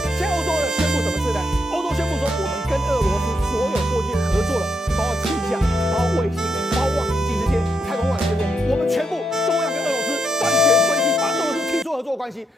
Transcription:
0.03 D2 D3 A3 D4 F4, shaker
0.08 C5
0.23 E5
0.41 shaker
0.59 A3 D4 F4 D5
0.78 E2, snare, clap, shaker
1.15 D2 B4 C5, shaker
1.33 A3 D4 F4
1.52 kick, shaker
1.89 D2 D3 A3 D4 F4 C5, shaker
2.07 shaker
2.27 D5, snare, clap, shaker
2.31 A4
2.45 D3 A3 D4 F4
2.64 C2 B4, shaker
3.01 D2 D3 G3 B3 G4, kick, shaker
3.20 D5
3.38 B4, kick, shaker
3.58 G3 B3 G4 B4
3.75 D2 B4, snare, clap, shaker
4.12 E2 A4 D5, shaker
4.32 G3 B3 G4, kick, shaker
4.50 shaker
4.87 D2 D3 G3 B3 G4 D5, kick, shaker
5.24 G4, snare, clap, shaker
5.43 D3 G3 B3 G4
5.61 E2 B2 E3 G3 B3 G4 A4, kick, shaker
5.80 shaker
5.98 E2, shaker
6.16 E5
6.35 A4, shaker
6.53 E3 G3 B3 G4 D5, shaker
6.72 D2, snare, clap, shaker
7.09 D2 B4, shaker
7.27 E3 G3 B3 G4
7.46 E2 G4, kick, shaker
7.65 snare
7.83 E3 G3 B3 G4, muted fingered electric bass stroke, shaker
8.02 F2
8.20 E2 D5, snare, clap, shaker
8.39 E2 B2 E3 G3 B3 G4
8.57 G1, shaker
8.94 E3 A3 C4 E4
9.32 E3 A3 C4 E4 A4
9.49 A4
9.69 C5
9.86 A3 C4 E4
10.26 D5
10.41 A2 E3 A3 C4 E4 D5
10.79 E3 A3 C4 E4
10.99 C5
11.18 A4
11.34 A3 C4 E4
11.55 C5

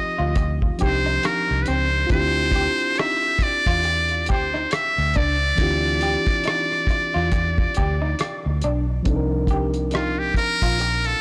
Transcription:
Already playing: F3 C4 D#4 F4 G4 D#5
0.19 D2 F4
0.36 muted clean electric guitar stroke, kick, closed hi-hat
0.62 kick
0.78 F3 C4 D4 D#4 G4 C5, kick, closed hi-hat
0.83 C2
1.06 D#4
1.23 A#4, cross-stick, closed hi-hat
1.51 C2
1.62 B4, closed hi-hat
1.68 C#2 C4 C5
2.07 C4 D4 F4, kick, closed hi-hat
2.11 D2 E4 G4 C5
2.52 G4, kick, closed hi-hat
2.78 closed hi-hat
2.96 D#4 E5, cross-stick, closed hi-hat
3.39 D5, muted fingered electric bass stroke, muted clean electric guitar stroke, kick, closed hi-hat
3.66 E2 F4, kick
3.83 muted clean electric guitar stroke, closed hi-hat
4.09 closed hi-hat
4.26 G4 C5, kick, closed hi-hat
4.31 D2
4.54 D#4, cross-stick
4.71 E5, cross-stick, closed hi-hat
4.98 D2
5.14 C#2 D4 D5, kick, closed hi-hat
5.55 E3 C4 D4, kick, closed hi-hat
5.59 D2 E4 F4 G4
6.01 G4, closed hi-hat
6.26 kick, closed hi-hat
6.44 D#4, cross-stick, closed hi-hat
6.72 cross-stick
6.87 muted fingered electric bass stroke, muted clean electric guitar stroke, kick, closed hi-hat
7.14 E2 F4
7.32 muted clean electric guitar stroke, kick, closed hi-hat
7.58 kick
7.74 G4, kick, closed hi-hat
7.79 D2
8.02 D#4
8.19 cross-stick, closed hi-hat
8.46 D2
8.61 B1 D4, closed hi-hat
9.02 F3 C4 D4, kick, closed hi-hat
9.07 C2 D#4 A4
9.16 A#4
9.47 G4, kick, closed hi-hat
9.74 closed hi-hat
9.91 D#4 F4, cross-stick, closed hi-hat
10.19 G4
10.34 A#4, muted fingered electric bass stroke, muted clean electric guitar stroke, kick, closed hi-hat
10.62 A#1 F4, kick
10.79 muted clean electric guitar stroke, closed hi-hat
11.04 A4, closed hi-hat

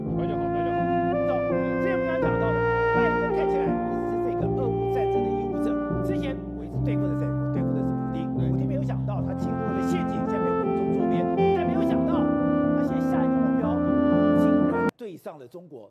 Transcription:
0.06 A1 F4
0.77 F3 C4 F4
1.13 D5
1.49 F3 C4 F4 C5
2.22 A#1 A#4
2.94 F3 A#3 D4
3.31 G4
3.66 F3 A#3 D4 F4
4.40 A#1 G4
5.14 G3 A#3 D4
5.52 D4
5.90 B1 F3 G3 D4
6.73 C2 D4
7.55 F3 A3 C4
8.35 C2 E3 G3 C4
9.14 F2 C4
9.41 F3 A3 C4
9.66 F3 A3 C4
9.90 F3 A3 C4
10.16 F3 A3 C4
10.26 A4
10.41 F3 A3 C4
10.63 F3 A3 C4 G4
10.88 F3 A3 C4
10.99 F4
11.13 F3 A3 C4
11.37 F2 G4
11.56 F4
11.63 E3 A#3 C4
11.74 E4
11.88 E3 A#3 C4
12.12 E3 A#3 C4 D4
12.38 E3 A#3 C4
12.63 E3 A#3 C4
12.88 E3 A#3 C4
13.11 E3 A#3 C4
13.36 E3 A#3 C4
13.61 F2 D4
13.87 F3 A3 C4
14.11 F3 A3 C4
14.36 F3 A3 C4
14.61 F3 A3 C4
14.72 A#4
14.86 F3 A3

